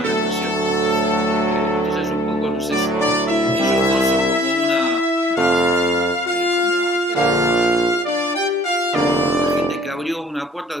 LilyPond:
<<
  \new Staff \with { instrumentName = "Trumpet section" } { \time 4/4 \key d \dorian \tempo 4 = 67 a'2. \tuplet 3/2 { d''8 d''8 e''8~ } | e''2 f''4 f''4 | f''4 \tuplet 3/2 { d''8 g''8 f''8 } d''4 r4 | }
  \new Staff \with { instrumentName = "French horn section" } { \time 4/4 \key d \dorian a2. \tuplet 3/2 { d'8 d'8 e'8~ } | e'2 f'4 f'4 | f'4 \tuplet 3/2 { d'8 g'8 f'8 } d'4 r4 | }
  \new Staff \with { instrumentName = "Trombone section" } { \clef bass \time 4/4 \key d \dorian <a, fis>2. <a, fis>4 | <c g>8 r4. <c a>8 r4. | <d bes>8 r4. <d bes>8 r4. | }
  \new Staff \with { instrumentName = "Tuba" } { \clef bass \time 4/4 \key d \dorian d,1 | c,4 r4 f,4 r4 | bes,,4 r4 f,,4 r4 | }
>>